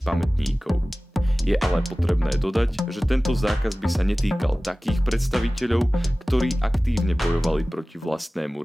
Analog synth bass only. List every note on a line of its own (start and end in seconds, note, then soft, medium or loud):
0.12 0.43 F2 medium
0.46 0.56 F1 loud
0.82 0.90 F1 loud
1.16 1.35 F1 loud
1.39 1.58 F1 loud
1.62 1.72 F1 medium
1.98 2.07 F2 medium
2.32 2.42 F1 medium
2.68 2.76 F1 loud
3.02 3.21 F1 loud
3.25 3.44 F1 loud
3.48 3.59 F1 medium
3.84 3.93 F2 medium
4.18 4.28 F1 medium
4.54 4.63 F1 loud
4.88 5.07 F1 loud
5.11 5.30 F1 loud
5.35 5.45 F1 medium
5.71 5.79 F2 medium
6.04 6.14 F1 medium
6.40 6.76 F1 loud
6.74 6.99 F2 medium
6.97 7.16 C2 medium
7.20 7.58 D#1 loud
7.56 7.65 F1 medium